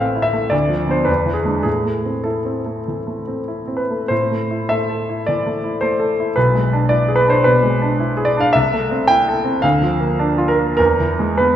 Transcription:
0.00 0.49 A1 soft
0.00 0.55 E3 soft
0.00 0.33 A3 soft
0.00 0.27 C4 soft
0.00 0.22 E5 medium
0.00 0.24 F5 medium
0.00 0.55 G5 medium
0.15 0.45 E4 soft
0.22 0.51 E5 medium
0.33 0.52 A3 soft
0.50 1.06 D2 medium
0.50 0.93 D5 medium
0.69 1.00 F3 soft
0.87 1.05 B3 soft
0.87 1.05 D4 soft
0.87 1.07 C5 medium
1.05 1.63 E2 soft
1.05 1.35 B4 medium
1.26 1.57 E3 soft
1.33 1.61 G#4 medium
1.45 1.63 G#3 soft
1.45 1.63 D4 soft
1.63 2.83 A2 soft
1.63 2.25 G#4 medium
1.85 2.18 A3 soft
2.05 2.38 C4 soft
2.24 2.58 E4 soft
2.24 3.79 A4 soft
2.45 2.79 C4 soft
2.66 2.99 A3 soft
2.88 3.21 E3 soft
3.07 3.40 A3 soft
3.27 3.61 C4 soft
3.48 3.82 E4 soft
3.68 4.02 C4 soft
3.77 4.09 B4 soft
3.90 4.11 A3 soft
4.08 5.24 A2 soft
4.08 4.69 C5 medium
4.31 4.63 A3 soft
4.51 4.82 E4 soft
4.69 5.02 A3 soft
4.69 5.27 E5 medium
4.90 5.20 A4 soft
5.09 5.39 E4 soft
5.26 5.57 E3 soft
5.26 5.81 D5 medium
5.46 5.75 A3 soft
5.64 5.93 E4 soft
5.81 6.11 A3 soft
5.81 6.35 C5 medium
6.00 6.29 A4 soft
6.20 6.37 E4 soft
6.36 7.42 B1 soft
6.36 6.91 B4 medium
6.55 6.84 G#3 soft
6.73 7.02 D4 soft
6.89 7.19 E4 soft
6.89 7.17 D5 medium
7.08 7.37 G#4 soft
7.16 7.30 B4 medium
7.27 7.56 D4 soft
7.27 7.44 C5 medium
7.44 7.74 B2 soft
7.44 7.99 B4 medium
7.63 7.92 G#3 soft
7.82 8.10 D4 soft
8.00 8.28 E4 soft
8.17 8.46 G#4 medium
8.25 8.39 D5 medium
8.37 8.54 D4 soft
8.37 8.54 F5 medium
8.53 9.61 C2 medium
8.53 9.08 E5 medium
8.74 9.02 A3 soft
8.91 9.20 C4 soft
9.08 9.38 E4 medium
9.08 9.63 G5 medium
9.28 9.57 A4 soft
9.45 9.63 C4 soft
9.62 10.75 D2 medium
9.62 10.48 F5 medium
9.82 10.12 F3 soft
10.00 10.31 A#3 soft
10.19 10.50 D4 medium
10.38 10.70 F4 medium
10.48 10.75 A#4 medium
10.59 10.79 A#3 soft
10.77 11.56 E2 medium
10.77 11.39 A#4 medium
11.00 11.32 E3 soft
11.19 11.52 G#3 soft
11.38 11.56 B3 soft
11.38 11.56 B4 medium

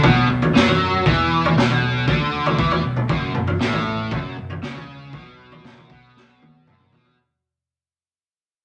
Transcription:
0.03 0.27 B1 medium
0.03 0.28 B2 loud
0.03 kick medium
0.03 floor tom medium
0.03 mid tom medium
0.29 0.53 B1 medium
0.29 0.50 B2 medium
0.42 floor tom medium
0.55 1.02 F#2 medium
0.55 1.05 F#3 medium
0.55 snare medium
0.68 floor tom medium
1.06 1.53 E2 medium
1.06 1.56 E3 loud
1.06 kick medium
1.06 floor tom medium
1.45 floor tom medium
1.56 2.03 B1 medium
1.56 2.07 B2 loud
1.56 snare medium
1.56 mid tom medium
1.70 floor tom medium
2.08 2.55 D2 medium
2.08 2.57 D3 loud
2.08 kick loud
2.08 floor tom medium
2.46 floor tom medium
2.59 2.82 E2 loud
2.59 2.83 E3 medium
2.59 kick loud
2.71 floor tom medium
2.83 3.07 B1 medium
2.83 3.04 B2 medium
2.96 mid tom medium
3.09 3.33 F#1 medium
3.09 3.34 F#2 medium
3.09 kick loud
3.09 floor tom medium
3.34 3.58 F#1 medium
3.34 3.55 F#2 medium
3.34 mid tom medium
3.47 floor tom medium
3.61 4.08 A1 medium
3.61 4.10 A2 loud
3.61 snare medium
3.73 floor tom medium
4.11 4.35 F#1 medium
4.11 4.36 F#2 medium
4.11 kick medium
4.11 floor tom medium
4.11 mid tom medium
4.36 4.60 F#1 medium
4.36 4.58 F#2 medium
4.50 floor tom medium
4.62 5.09 C#2 medium
4.62 5.13 C#3 medium
4.62 snare medium
4.75 floor tom medium
5.13 5.60 B1 medium
5.13 5.64 B2 loud
5.13 kick medium
5.13 floor tom medium
5.52 floor tom medium
5.63 5.87 F#1 medium
5.63 5.89 F#2 medium
5.63 snare medium
5.63 mid tom medium
5.78 floor tom medium
5.90 6.62 B1 medium
5.90 6.66 B2 medium
5.90 kick medium
6.17 snare medium
6.42 high tom medium
6.64 6.88 F#1 medium
6.64 6.91 F#2 medium
6.64 mid tom medium
6.80 mid tom medium
6.90 7.14 B1 medium
6.90 7.16 B2 medium
6.90 floor tom medium
7.05 floor tom medium

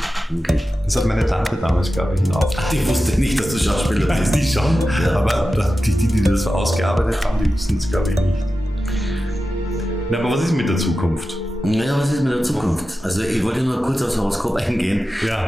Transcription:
0.49 1.18 G1 loud
0.49 2.39 G3 medium
0.49 8.13 F4 medium
0.49 2.39 A4 medium
0.49 2.39 A#4 medium
0.49 0.94 D5 loud
0.49 kick loud
0.49 closed hi-hat medium
0.97 1.20 C5 medium
0.97 closed hi-hat medium
1.21 1.44 G1 loud
1.21 1.44 A#4 medium
1.21 kick medium
1.45 finger snap loud
1.45 closed hi-hat medium
1.69 2.19 G1 loud
1.69 kick medium
1.93 closed hi-hat medium
2.17 2.40 D3 loud
2.17 closed hi-hat soft
2.25 closed hi-hat medium
2.33 closed hi-hat medium
2.41 2.91 D1 loud
2.41 4.31 D3 medium
2.41 4.31 A3 medium
2.41 4.31 C4 medium
2.41 2.87 C5 medium
2.41 kick loud
2.41 closed hi-hat medium
2.89 3.12 D2 loud
2.89 3.81 D5 medium
2.89 closed hi-hat medium
3.13 3.36 D1 loud
3.13 kick medium
3.37 finger snap loud
3.37 closed hi-hat medium
3.61 3.84 D1 loud
3.61 kick loud
3.85 4.08 A1 loud
3.85 kick loud
3.85 closed hi-hat medium
4.09 4.32 D1 loud
4.09 closed hi-hat soft
4.17 closed hi-hat medium
4.25 closed hi-hat medium
4.33 5.02 C2 loud
4.33 6.23 C3 medium
4.33 6.23 A#3 medium
4.33 6.23 D4 medium
4.33 4.78 D5 loud
4.33 kick loud
4.33 closed hi-hat medium
4.81 5.04 C5 medium
4.81 closed hi-hat medium
5.05 5.43 C2 loud
5.05 5.28 A#4 medium
5.05 kick medium
5.29 finger snap loud
5.29 closed hi-hat medium
5.41 5.53 G3 medium
5.53 6.22 C2 loud
5.53 kick medium
5.77 closed hi-hat medium
6.01 closed hi-hat soft
6.09 closed hi-hat medium
6.17 closed hi-hat medium
6.25 6.63 F1 loud
6.25 8.16 A3 medium
6.25 8.15 D#4 medium
6.25 6.71 C5 loud
6.25 kick loud
6.25 closed hi-hat medium
6.61 6.96 F2 medium
6.73 7.65 D5 medium
6.73 closed hi-hat medium
6.97 7.43 F1 loud
6.97 kick medium
7.21 finger snap loud
7.21 closed hi-hat medium
7.45 7.68 F1 loud
7.45 kick medium
7.69 7.92 A1 loud
7.69 kick medium
7.69 closed hi-hat medium
7.93 8.16 F1 loud
7.93 closed hi-hat medium
8.05 closed hi-hat medium
8.17 10.05 G1 loud
8.17 11.89 G3 medium
8.17 11.89 F4 medium
8.17 11.89 A4 medium
8.17 11.89 A#4 medium
8.17 9.57 D5 medium

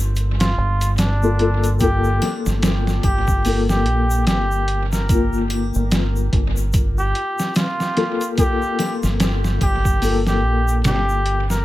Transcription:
0.00 0.54 G1 medium
0.00 1.23 A#3 medium
0.00 1.24 F4 medium
0.00 1.24 A4 medium
0.16 closed hi-hat medium
0.16 shaker medium
0.40 0.93 F4 medium
0.40 snare medium
0.40 closed hi-hat medium
0.40 shaker soft
0.58 2.19 G1 medium
0.81 closed hi-hat medium
0.81 shaker medium
0.98 1.74 D4 medium
0.98 snare medium
0.98 closed hi-hat medium
0.98 shaker medium
1.23 1.36 A#3 medium
1.23 1.36 F4 medium
1.23 1.36 A4 medium
1.23 shaker soft
1.39 1.77 A#3 medium
1.39 1.77 F4 medium
1.39 1.77 A4 loud
1.39 closed hi-hat medium
1.64 closed hi-hat soft
1.64 shaker medium
1.80 3.41 A#3 medium
1.80 3.42 F4 medium
1.80 2.39 G4 medium
1.80 3.42 A4 medium
1.80 kick medium
1.80 closed hi-hat medium
1.80 shaker medium
2.04 shaker soft
2.22 snare soft
2.22 closed hi-hat medium
2.22 triangle medium
2.46 3.01 G1 medium
2.46 snare soft
2.46 shaker medium
2.63 snare loud
2.63 closed hi-hat medium
2.63 shaker medium
2.87 snare soft
2.87 shaker soft
3.03 3.86 G1 medium
3.03 3.62 G4 medium
3.03 kick medium
3.03 closed hi-hat medium
3.03 triangle soft
3.28 kick medium
3.28 shaker medium
3.45 5.05 A#3 medium
3.45 5.06 F4 medium
3.45 5.07 A4 medium
3.45 open hi-hat medium
3.45 shaker medium
3.69 4.22 G4 medium
3.69 snare medium
3.69 shaker soft
3.86 4.28 A#1 medium
3.86 closed hi-hat medium
4.11 shaker medium
4.27 5.70 G1 medium
4.27 4.85 G4 loud
4.27 snare loud
4.27 closed hi-hat medium
4.27 shaker medium
4.52 shaker soft
4.68 closed hi-hat medium
4.92 5.45 A#4 medium
4.92 snare soft
4.92 shaker medium
5.09 5.49 A#3 medium
5.09 5.49 F4 medium
5.09 5.49 A#4 medium
5.09 kick loud
5.09 closed hi-hat medium
5.09 shaker medium
5.33 shaker soft
5.50 closed hi-hat medium
5.50 triangle medium
5.74 6.30 G1 medium
5.74 shaker medium
5.91 snare loud
5.91 closed hi-hat medium
5.91 shaker medium
6.16 shaker soft
6.33 7.12 G1 medium
6.33 kick medium
6.33 closed hi-hat medium
6.57 shaker medium
6.73 kick loud
6.73 closed hi-hat medium
6.73 shaker medium
6.98 7.51 G4 medium
6.98 shaker soft
7.15 closed hi-hat medium
7.39 snare soft
7.39 shaker medium
7.55 8.32 F4 medium
7.55 snare loud
7.55 closed hi-hat medium
7.55 shaker medium
7.80 snare soft
7.80 shaker soft
7.97 8.34 A#3 medium
7.97 8.34 F4 medium
7.97 8.35 A4 medium
7.97 snare soft
7.97 closed hi-hat medium
8.21 closed hi-hat soft
8.21 shaker medium
8.37 9.98 A#3 medium
8.37 9.99 F4 medium
8.37 8.97 G4 loud
8.37 10.00 A4 medium
8.37 kick loud
8.37 closed hi-hat medium
8.37 shaker medium
8.62 shaker soft
8.79 snare soft
8.79 closed hi-hat medium
8.79 triangle medium
9.03 9.58 G1 medium
9.03 snare soft
9.03 shaker medium
9.20 snare loud
9.20 closed hi-hat medium
9.20 shaker medium
9.44 snare soft
9.44 shaker soft
9.61 10.44 G1 medium
9.61 10.20 G4 medium
9.61 kick medium
9.61 closed hi-hat medium
9.61 triangle medium
9.85 kick medium
9.85 shaker medium
10.02 11.62 A#3 medium
10.02 11.63 F4 medium
10.02 11.64 A4 medium
10.02 open hi-hat medium
10.02 shaker medium
10.27 10.80 G4 loud
10.27 snare medium
10.27 shaker soft
10.44 10.85 A#1 medium
10.68 shaker medium
10.84 11.64 G1 medium
10.84 11.44 G4 loud
10.84 snare loud
10.84 closed hi-hat medium
10.84 shaker medium
11.09 shaker soft
11.26 closed hi-hat medium
11.50 11.64 A#4 medium
11.50 snare soft
11.50 shaker medium

